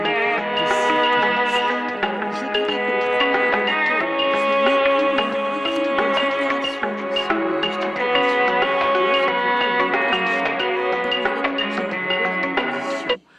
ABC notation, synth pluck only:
X:1
M:4/4
L:1/16
Q:"Swing 16ths" 1/4=91
K:C#dor
V:1 name="Synth pluck"
G z G, z2 D z G, z2 B, z G, G, z G | G, z2 C z G, z2 E z G, z2 C z G, | z2 E z G, z2 C z G, z2 E z G, z | z C z F, z2 F z F, z2 C z F, z2 |
F z F, z2 C z F, z2 F, C B, z2 B |]